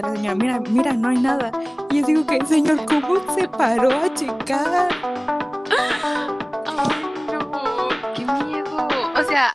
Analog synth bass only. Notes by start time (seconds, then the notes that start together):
0.15 A1
0.28 A1
0.40 G2
0.65 G1
0.78 G1
0.90 G1
1.15 G2
1.28 G1
1.40 G1
1.65 G1
1.78 G1
1.90 B1
2.15 B1
2.28 B1
2.40 B1
2.65 B1
2.78 B1
2.90 B1
3.15 B1
3.28 B1
3.40 F#1
3.65 A1
3.78 B1
3.90 D2
4.15 D2
4.28 D2
4.40 G2
4.65 G1
4.78 G1
4.90 G1
5.15 G2
5.28 G1
5.40 G1
5.65 G1
5.78 G1
5.90 B1
6.15 B1
6.28 B1
6.40 F#1
6.65 F#1
6.78 F#1
6.90 F#1
7.15 F#1
7.28 F#1
7.40 F#2
7.65 E1
7.78 F#1
7.90 A1
8.15 A1
8.28 A1
8.40 G2
8.65 G1
8.78 G1
8.90 G1
9.15 G2
9.28 G1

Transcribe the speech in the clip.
a la señora, mira, mira, no hay nada. Y yo digo que, señor, ¿cómo se paró a checar? Ay, no, qué miedo. O sea,